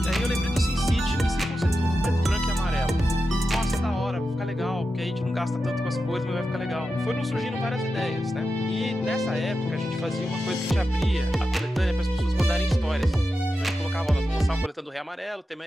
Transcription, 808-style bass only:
0.00 0.53 B1 loud
0.56 0.87 E1 loud
0.88 1.11 E1 loud
1.09 1.19 G2 loud
1.20 1.40 E1 loud
1.62 1.95 E2 loud
1.94 2.04 G1 loud
2.04 2.25 E2 loud
2.25 2.86 E1 loud
2.89 2.99 B1 loud
2.99 3.75 E1 loud
3.73 3.93 E2 loud
10.71 11.01 B1 loud
11.02 11.33 B1 medium
11.34 11.57 B1 loud
11.55 11.75 B2 loud
11.76 12.17 B1 loud
12.18 12.39 B1 loud
12.40 12.70 B1 loud
12.71 13.02 D2 medium
13.03 13.13 A1 loud
13.14 14.05 F#2 loud
14.09 14.39 A1 loud
14.40 14.63 A1 loud
14.61 14.66 C3 loud

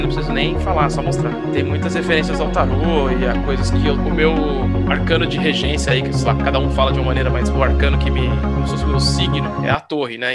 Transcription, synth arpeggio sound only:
0.04 0.16 C#3 medium
0.17 0.29 D#3 loud
0.30 0.35 A#3 loud
0.42 0.51 D#3 medium
0.55 0.64 D#2 loud
0.68 0.76 D#2 loud
0.81 0.92 D#3 loud
0.93 1.05 D#3 medium
1.06 1.18 C#3 medium
1.19 1.31 D#3 loud
1.31 1.36 A#3 loud
1.44 1.53 D#3 medium
1.57 1.65 F#2 loud
1.69 1.78 F#2 loud
1.82 1.94 F#3 loud
1.95 2.07 F#3 medium
2.08 2.20 F3 medium
2.20 2.32 F#3 loud
2.33 2.38 C#4 loud
2.46 2.54 F#3 medium
2.59 2.67 F#2 loud
2.71 2.80 F#2 loud
2.84 2.95 F#3 loud
2.96 3.09 F#3 medium
3.09 3.21 F3 medium
3.22 3.34 F#3 loud
3.35 3.40 C#4 loud
3.48 3.56 F#3 medium
3.60 3.69 F#2 loud
3.73 3.81 F#2 loud
3.86 3.97 F#3 loud
3.98 4.10 F#3 medium
4.11 4.23 F3 medium
4.24 4.36 F#3 loud
4.36 4.42 C#4 loud
4.49 4.58 F#3 medium
4.62 4.70 F#2 loud
4.74 4.83 F#2 loud
4.87 4.99 F#3 loud
5.00 5.08 F#2 loud
5.12 5.21 A#2 medium
5.25 5.37 C#3 medium
5.38 5.49 F#3 loud
5.51 5.59 F#3 medium
5.63 5.72 C#2 loud
5.76 5.85 C#2 loud
5.88 6.00 C#3 loud
6.01 6.14 C#3 medium
6.14 6.26 C3 medium
6.27 6.39 C#3 loud
6.40 6.45 G#3 loud
6.52 6.61 C#3 medium
6.65 6.74 C#2 loud
6.78 6.86 C#2 loud
6.91 7.02 C#3 loud
7.03 7.15 C#3 medium
7.16 7.28 C3 medium
7.29 7.41 C#3 loud
7.42 7.47 G#3 loud
7.55 7.63 C#3 medium
7.67 7.76 C#2 loud
7.80 7.88 C#2 loud
7.93 8.04 C#3 loud
8.05 8.17 C#3 medium
8.18 8.30 C3 medium
8.31 8.43 C#3 loud
8.43 8.48 G#3 loud
8.56 8.64 C#3 medium
8.69 8.77 C#2 loud
8.81 8.90 C#2 loud
8.94 9.06 C#3 loud
9.07 9.19 C#3 medium
9.19 9.32 C3 medium
9.32 9.44 C#3 loud
9.45 9.50 G#3 loud
9.58 9.66 C#3 medium
9.71 9.75 A#2 loud

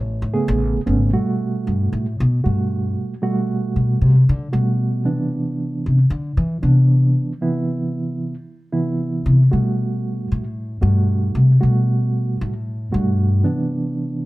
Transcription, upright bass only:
0.00 0.21 A1 medium
0.22 0.34 A2 medium
0.48 0.73 A1 loud
0.77 muted upright bass stroke soft
0.87 1.12 G#1 medium
1.67 1.92 G2 medium
1.93 2.18 A2 medium
2.20 2.45 B2 medium
2.45 2.94 G2 medium
3.76 4.01 B2 medium
4.01 4.27 C3 medium
4.29 4.52 D3 medium
4.53 5.02 B2 medium
5.86 6.10 C3 medium
6.10 6.36 D3 medium
6.37 6.62 E3 medium
6.63 7.12 C3 medium
9.26 9.51 C3 medium
9.53 10.27 B2 medium
10.32 10.80 A2 medium
10.82 11.31 G2 medium
11.35 11.60 C3 medium
11.63 12.37 B2 medium
12.41 12.89 A2 medium
12.94 13.42 G2 medium

